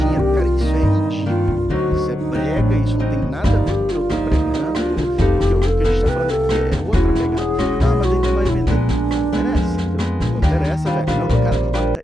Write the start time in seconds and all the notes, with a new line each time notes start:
Already playing: C2 C3 D#3 A#3 C4 D4 D#4 A#4 D5
0.17 C2 G4
0.40 F4
0.58 D#3 A#3 F4
0.63 D#4
0.83 G2
1.26 D#3 A#3 D4 F4
1.48 C2
1.69 D2 D3 F#3 C4 D#4 F#4 C5 D#5
1.91 D2
2.18 D#4
2.34 F#3 C4 D#4
2.56 A1 A2 D4
2.84 D4
2.98 F#3 C4 D4 D#4 F#4 C5 D#5
3.22 D2
3.41 G1 G2 F3 A#3 D4 G4 D5, kick, cross-stick, snare
3.45 D#4 A#4 F5
3.66 G1 G4, snare
3.89 F4, snare
4.10 F3 A#3 D#4, kick, cross-stick, snare
4.32 D2, kick, snare
4.54 snare
4.75 F3 A#3 D4 F4, cross-stick, snare
4.97 C2 D4 G4 A#4 F5, kick, snare
5.16 F1 F3 B3 D#4 A4 B4, kick, snare
5.21 G4 A4 F5
5.41 F1, snare
5.62 cross-stick, snare
5.66 A4
5.84 B3 D#4 A4, kick, snare
6.06 C2 C3 B4, kick, snare
6.28 A4, snare
6.49 B3 D#4 A4, cross-stick, snare
6.72 F1, kick, snare
6.90 E1 E3 G#3 C#4 E4 G#4, kick, cross-stick, snare
6.94 E4 F#4 C#5 F#5
7.15 E1, snare
7.37 G#4, snare
7.59 G#3 C#4 F#4, kick, cross-stick, snare
7.80 B1 B2 G#4, kick, snare
8.02 F#4, snare
8.23 G#3 C#4 F#4, cross-stick, snare
8.45 E1 E4, kick, snare
8.66 A#1 A#2 G#3 B3 D4 A#4 B4, kick, snare
8.72 G#5
8.89 A#1, snare
9.11 cross-stick, snare
9.33 G#3 B3 D4, kick, snare
9.55 F2 F3, kick, snare
9.78 snare
9.98 G#3 B3 D4, cross-stick, snare
10.20 A#1, kick, snare
10.42 D#2 D#3 G3 D4 F4, kick, cross-stick, snare
10.64 snare
10.86 G3 D4 F4 C5, snare
11.07 A#1 G3 D4 F4 A#4, kick, cross-stick, snare
11.29 A#1 A#2, kick, snare
11.34 D5
11.51 A#1 C5, snare
11.73 G3 D4 F4 A#4, cross-stick, snare